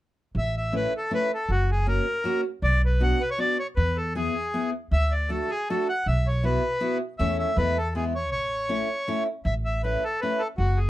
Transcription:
0.35 A1 E5
0.57 E5
0.72 A3 C#4 E4 B4
0.97 A4
1.11 A3 C#4 E4 B4
1.34 A4
1.49 F#1 F#4
1.71 G#4
1.86 A#3 C#4 F#4 A#4
2.24 A#3 C#4 F#4
2.62 B1 D5
2.85 B4
3.00 B3 D4 F#4 F#5
3.21 B4
3.31 C#5
3.38 B3 D4 F#4 D5
3.59 C#5
3.76 E2 B4
3.97 A4
4.15 B3 E4 G#4
4.54 B3 E4 G#4
4.91 D2 E5
5.11 D5
5.29 A3 D4 F#4 A4
5.50 G#4
5.69 A3 D4 F#4 A4
5.89 F#5
6.06 B1 E5
6.27 C#5
6.43 B3 E4 F#4 B4
6.80 B3 E4 F#4
7.19 E2 A3 C#4 E4 E5
7.39 E5
7.56 E2 G#3 B3 E4 B4
7.78 A4
7.95 G#3 B3 E4 G#4
8.16 C#5
8.32 A1 C#5
8.69 A3 C#4 E4
9.08 A3 C#4 E4
9.45 A1 E5
9.65 E5
9.83 A3 C#4 E4 B4
10.04 A4
10.21 A3 C#4 E4 B4
10.39 A4
10.58 F#1 F#4
10.77 G#4

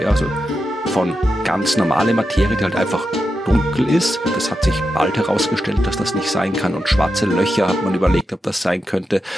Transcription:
Already playing: D5
0.10 D2 C5, kick, ride
0.30 A#4
0.48 C4 D4 F#4 A4, ride
0.56 G4
0.62 A4
0.85 C4 D4 F#4 G4 A4, snare, ride
1.05 F#4
1.23 A2 A4, kick, ride
1.48 C5
1.61 C4 D4 F#4 A4, ride
1.74 D5
1.98 C4 D4 F#4 A4 C5, snare, ride
2.20 D5
2.37 G2 C5, kick, ride
2.74 A#3 D4 G4 A4 A#4, ride
3.12 A#3 D4 G4 A4, snare, ride
3.34 G4
3.50 D2 A#4, kick, ride
3.76 A4
3.88 A#3 D4 G4 A4, ride
4.00 A#4
4.24 A#3 D4 G4 A4 C5, snare, ride
4.45 D5
4.62 D#2 C5, kick, ride
5.00 D4 D#4 G4 A#4, ride
5.38 D4 D#4 G4 A4 A#4, snare, ride
5.59 G4
5.68 A4
5.76 A#2 G4, kick, ride
6.14 D4 D#4 G4 A#4, ride
6.52 D4 D#4 G4 A#4, snare, ride
6.74 D5
6.80 D#5
6.84 D5
6.91 G2 C5, kick, ride
7.29 A#3 D4 G4 A#4, ride
7.68 A#3 D4 G4 A4 A#4, snare, ride
7.89 G4
8.07 D2 A#4, kick, ride

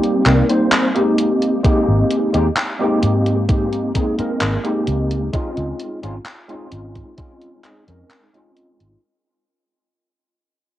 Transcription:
Already playing: G3 A#3 C4 D#4 G4
0.03 closed hi-hat
0.25 C2 G3 A#3 C4 D#4 A#4, clap, closed hi-hat
0.48 G3 A#3 C4 D#4 C5, closed hi-hat
0.72 clap, closed hi-hat
0.95 G#3 A#3 C4 D#4 G4, closed hi-hat
1.18 closed hi-hat
1.42 closed hi-hat
1.63 G#3 A#3 C4 D#4 G4, muted fingered electric bass stroke, kick, closed hi-hat
1.88 G#1
2.11 closed hi-hat
2.33 D#2 G#3 A#3 C4 D#4 G4, closed hi-hat
2.57 clap, closed hi-hat
2.79 G#3 A#3 C4 D#4 G4
3.03 G#2, closed hi-hat
3.26 closed hi-hat
3.48 G#3 A#3 C4 D#4 G4, kick, closed hi-hat
3.73 closed hi-hat
3.94 D#2 G#3 A#3 C4 D#4 G#4, kick, closed hi-hat
4.18 G#3 A#3 C4 D#4 A#4, muted fingered electric bass stroke, closed hi-hat
4.41 G#1, clap, closed hi-hat
4.64 G#3 A#3 C4 D#4 G4, closed hi-hat
4.87 C#2, closed hi-hat
5.11 closed hi-hat
5.33 G#3 C4 C#4 D#4 F4, kick, closed hi-hat
5.57 C#2, closed hi-hat
5.79 closed hi-hat
6.03 G#1 G#3 C4 C#4 D#4 F4, closed hi-hat
6.26 clap, closed hi-hat
6.48 G#3 C4 C#4 D#4 F4, closed hi-hat
6.72 G#1, closed hi-hat
6.95 kick, closed hi-hat
7.17 G#3 C4 C#4 D#4 F4, kick, closed hi-hat
7.42 closed hi-hat
7.63 G#3 C4 C#4 D#4 G#4, clap, closed hi-hat
7.87 F2 G#3 C4 C#4 D#4 A#4, closed hi-hat
8.10 clap, closed hi-hat
8.33 G#3 C4 C#4 D#4 F4, closed hi-hat
8.57 closed hi-hat
8.80 G#1, closed hi-hat

